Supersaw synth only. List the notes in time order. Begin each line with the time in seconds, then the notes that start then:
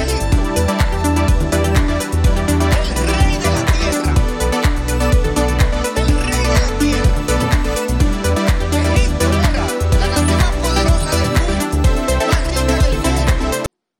0.32 G3 E4 D5
0.68 G3 E4 D5
1.16 G3 E4 D5
1.52 G3 E4 D5
1.88 G3 E4 D5
2.24 G3 E4 D5
2.60 G3 E4 D5
3.08 G3 E4 D5
3.44 G3 E4 D5
3.80 G3 E4 D5
4.16 B3 A4 D5
4.52 B3 A4 D5
5.00 B3 A4 D5
5.36 B3 A4 D5
5.72 B3 A4 D5
6.08 B3 A4 D5
6.44 B3 A4 D5
6.92 B3 A4 D5
7.28 B3 A4 D5
7.64 B3 A4 D5
8.00 G3 E4 D5
8.36 G3 E4 D5
8.84 G3 E4 D5
9.20 G3 E4 D5
9.56 G3 E4 D5
9.92 G3 E4 D5
10.28 G3 E4 D5
10.76 G3 E4 D5
11.12 G3 E4 D5
11.48 G3 E4 D5
11.84 C4 A4 E5
12.20 C4 A4 E5
12.68 C4 A4 E5
13.04 C4 A4 E5
13.40 C4 A4 E5